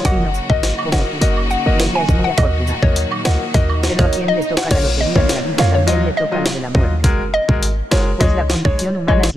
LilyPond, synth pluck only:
\new Staff \with { instrumentName = "Synth pluck" } { \time 4/4 \key ees \minor \tempo 4 = 103 ges''8 r16 ees''16 r8 ges''16 r8. ges''16 r8 aes''16 r16 ges''16 | ees''8 r16 des''16 r8 ges''16 r16 ees''16 r8 des''16 r16 ees''16 r16 ges''16 | des''16 r16 ees''16 des''16 r8 f''16 des''16 r8 ees''16 r4 r16 | r8 ees''16 r8. des''16 r16 ees''16 r8 des''16 r8 ees''16 r16 | }